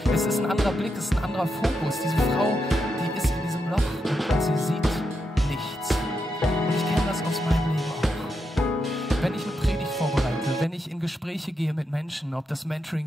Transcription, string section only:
X:1
M:4/4
L:1/8
Q:1/4=113
K:Alyd
V:1 name="String section"
z4 [Eca]4- | [Eca]8 | z4 [Gfb]4- | [Gfb]8 |
z4 [Ecg]4 |]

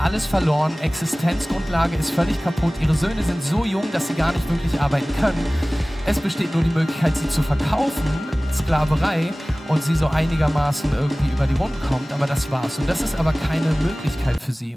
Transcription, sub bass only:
X:1
M:4/4
L:1/16
Q:1/4=167
K:Fdor
V:1 name="Sub bass" clef=bass
E,,,3 B,,, z8 z2 G,,, z | E,,,3 B,,, z4 G,,,2 z4 E,,,2 | E,,,3 B,,, z8 z2 G,,, z | E,,,3 B,,, z4 G,,,2 E,,,2 E,,2 B,,,2 |
F,,,3 C,, z8 z2 B,,, z | F,,,3 C,, z4 A,,,2 z2 C,,4 | F,,,3 C,, z8 z2 B,,, z | F,,,3 C,, z4 A,,,2 z2 C,,4 |
E,,,3 B,,, z8 z2 G,,, z | E,,,3 B,,, z4 G,,,2 z2 B,,,4 |]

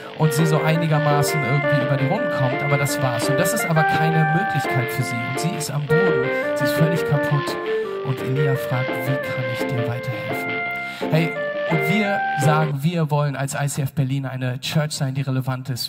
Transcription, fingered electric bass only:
X:1
M:4/4
L:1/8
Q:1/4=170
K:Gm
V:1 name="Fingered electric bass" clef=bass
G,,, z3 B,,,2 G,,,2 | D,, z3 F,,2 D,,2 | G,,, z3 B,,,2 G,,,2 | D,, z3 F,,2 A,,,2 |
G,,, z3 B,,,2 G,,,2 | D,, z3 G,,,2 G,,,2 | F,,,4 C,,2 C,,2 | F,,,4 C,,2 C,,2 |
G,,,4 D,,2 D,,2 |]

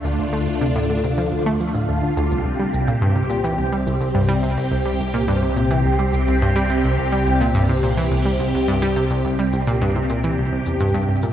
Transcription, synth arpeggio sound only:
X:1
M:4/4
L:1/16
Q:1/4=106
K:Cmix
V:1 name="Synth arpeggio sound" clef=bass
D,, D,, A, D,, C, A,, D, C, F, D,, A, F, A,, D,, D,, D,, | C,, C,, G, C,, B,, G,, C, B,, E, C,, G, C,, C,, G,, G, C, | C,, C,, G, C,, B,, G,, C, B,, E, C,, G, C,, C,, G,, G, C, | C,, C,, G, C,, B,, G,, C, B,, E, C,, G, C,, C,, G,, G, C, |
C,, C,, G, C,, B,, G,, C, B,, E, C,, C,, E,, G,, G,, G,, B,, |]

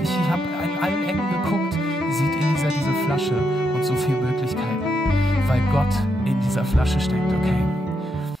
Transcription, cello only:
X:1
M:3/4
L:1/16
Q:1/4=108
K:G
V:1 name="Cello"
B,2 D6 B,2 E2 | D2 E4 D2 E2 F2- | F8 A,/2 B,/2 A, E2 | D2 C2 B,2 A,2 G,4 |
F,8- F,2 z2 |]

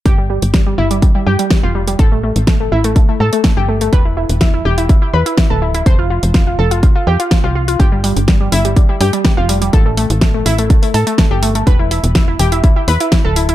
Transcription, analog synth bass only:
X:1
M:4/4
L:1/16
Q:1/4=124
K:Flyd
V:1 name="Analog synth bass" clef=bass
G,,,3 G,,,3 G,,,3 z G,, z2 F,,,3 | A,,,3 A,,,3 A,,,3 z A,, z2 G,,,3 | E,,,3 E,,,3 E,,,3 z E,, z2 D,,,3 | F,,,3 F,,,3 F,,,3 z F,, z2 C,,3 |
G,,,3 G,,,3 G,,,3 z G,, z2 F,,,3 | A,,,3 A,,,3 A,,,3 z A,, z2 G,,,3 | E,,,3 E,,,3 E,,,3 z E,, z2 D,,,3 |]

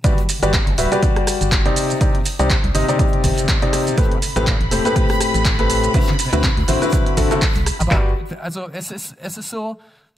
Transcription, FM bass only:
X:1
M:4/4
L:1/16
Q:"Swing 16ths" 1/4=122
K:G
V:1 name="FM bass" clef=bass
z3 G,,, z G,,, D,,, z4 G,,,2 z3 | z3 C,, z C,, G,,, z3 G,,, z4 z | z3 A,,, z A,,, E,,, z4 A,,,4 z | z3 D,, z D,, A,,, z3 A,,, z2 C,, z A,,, |
G,,,2 z12 z2 |]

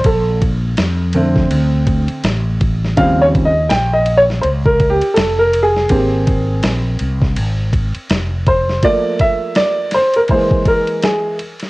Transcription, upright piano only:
X:1
M:4/4
L:1/16
Q:"Swing 16ths" 1/4=82
K:Bblyd
V:1 name="Upright piano"
A2 z12 z2 | (3f2 _d2 _e2 (3g2 e2 d2 (3c2 B2 G2 (3A2 B2 _A2- | _A4- A z8 z c2 | d2 e2 d2 c B c2 B2 ^G2 z2 |]
V:2 name="Upright piano"
z6 [D,A,C]6 z4 | [_D,F,G,C]2 z12 z2 | [B,CG]16 | [F,A,B,]6 z2 [E,^G,B,]6 z2 |]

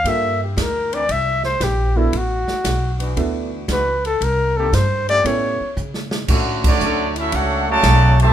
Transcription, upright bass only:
X:1
M:4/4
L:1/8
Q:"Swing" 1/4=115
K:Cdor
V:1 name="Upright bass" clef=bass
G,,2 D,,2 C,,2 B,,,2 | A,,, z =B,,,2 D,,2 _D,,2 | C,,2 G,,2 A,, z ^C,2 | [K:D] A,,2 D,,2 C,,2 B,,,2 |]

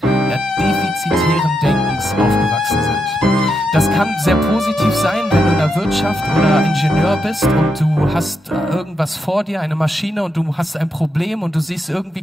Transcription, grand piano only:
X:1
M:4/4
L:1/16
Q:1/4=113
K:Cm
V:1 name="Grand piano" clef=bass
[C,,C,E,CDG]2 z2 [G,,,G,,E,CDG]2 z2 [F,,F,CEA]2 z2 [C,,C,F,CEA]2 z/2 F,,,/2 ^F,,,/2 G,,,/2 | [A,,,A,,E,B,CA]2 z2 [E,,,E,,E,B,CA]2 z2 [C,,C,E,G,CG]2 z2 [G,,,G,,E,G,CG]2 z2 | [D,,D,=A,C^F]2 z2 [=A,,,=A,,D,A,CF]2 z2 [G,,,G,,E,G,CG]2 z2 [G,,,G,,D,G,=B,G]2 z/2 A,,,/2 _B,,,/2 =B,,,/2 | [C,,C,E,CDG]2 z2 [G,,,G,,E,CDG]2 z2 [C,,C,E,CDG]2 z2 [G,,,G,,F,=B,DG]2 z2 |
[C,,CDE]2 z12 z2 |]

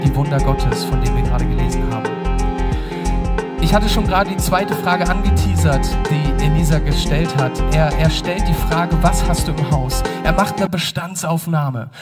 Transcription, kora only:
X:1
M:4/4
L:1/16
Q:"Swing 16ths" 1/4=90
K:Fm
V:1 name="Kora" clef=bass
E, F, A, C E C A, F, E, F, F, C E C A, F, | E, F, A, C E C A, F, E, F, C A F A, C C | E, F, A, C E C A, F, E, F, F, C E C A, F, | E, F, A, C E C A, F, E, F, F, C E C A, F, |]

